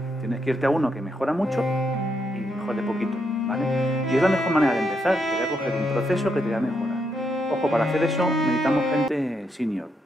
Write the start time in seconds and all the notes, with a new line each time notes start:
Already playing: C3
1.43 C3 C4
1.96 G3
2.49 G#3
3.02 A#3
3.53 C3 C4
4.06 E4
4.57 G4
5.10 E4
5.61 C#3 C#4
6.12 G#3
6.64 A#3
7.15 C4
7.67 D#3 C#4
8.18 D#4
8.68 C4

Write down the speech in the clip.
Tienes que irte a uno que mejora mucho y jode poquito, ¿vale? Y es la mejor manera de empezar. Te voy a coger un proceso que te va a mejorar. Ojo, para hacer eso necesitamos gente senior,